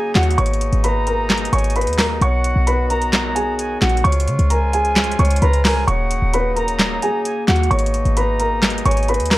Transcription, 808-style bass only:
0.15 D#2
0.38 G#1
0.73 G#1
1.53 G#1
1.87 D#2
2.21 B1
2.56 B1
3.82 A#1
4.05 C#2
4.28 C#3
4.39 C#2
5.19 C#2
5.42 C#2
5.88 D#1
6.22 D#1
7.48 D#2
7.71 G#1
8.05 G#1
8.86 G#1
9.20 D#2

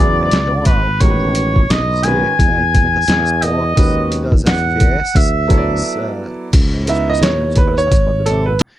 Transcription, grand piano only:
Already playing: C#3 F#3
0.00 B3 E4 G#4
1.00 D#3 G#3 C#4 F#4 A#4
1.10 B4
2.04 D#3 G#3 C#4 F#4 B4
3.75 D#3 G#3 C#4 F#4 B4
5.48 F#3 B3 E4 A4 C#5
5.58 D5
6.88 B3 D#4 E4 E5
7.10 D#5
7.23 C#5
7.58 B4
7.78 C#5
8.26 A4
8.46 B4

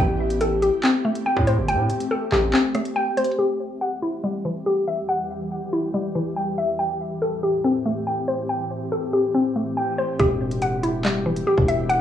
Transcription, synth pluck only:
0.00 G5
0.41 A4
0.62 G4
0.83 C4
1.05 A3
1.26 G5
1.47 C5
1.68 G5
2.11 A4
2.32 G4
2.54 C4
2.75 A3
2.96 G5
3.17 C5
3.39 G4
3.81 F#5
4.02 E4
4.24 G3
4.45 E3
4.66 G4
4.88 E5
5.09 F#5
5.73 E4
5.94 G3
6.15 E3
6.36 G5
6.58 E5
6.79 G5
7.22 A4
7.43 G4
7.64 C4
7.85 A3
8.07 G5
8.28 C5
8.49 G5
8.92 A4
9.13 G4
9.34 C4
9.56 A3
9.77 G5
9.98 C5
10.20 G4
10.62 F#5
10.83 E4
11.05 G3
11.26 E3
11.47 G4
11.68 E5
11.90 F#5

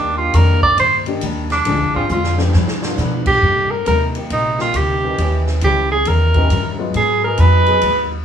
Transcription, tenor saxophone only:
Already playing: D4
0.18 F4
0.35 A#4
0.63 D5
0.80 C5
1.52 D4
1.96 F4
2.12 F4
3.27 G4
3.71 A#4
3.87 A#4
4.33 D#4
4.61 F4
4.76 G4
5.64 G4
5.92 G#4
6.07 A#4
6.97 G#4
7.24 A#4
7.40 B4

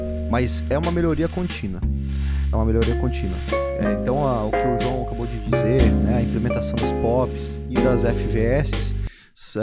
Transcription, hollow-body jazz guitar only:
Already playing: F#3 F#4 C5 D#5
2.91 F4
3.51 F4 C#5
3.85 G4 C5 D#5
4.53 G#4 C5 F5
5.53 F4 G#4 D5
5.79 D3 G#3 C4 F4
6.50 D5
6.82 C4 F4 G#4
7.76 G3 B3 F4 G#4

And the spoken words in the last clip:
mas é uma melhoria contínua. É uma melhoria contínua. É, então, a, o que o João acabou de dizer, né, a implementação das POPs e das FVS,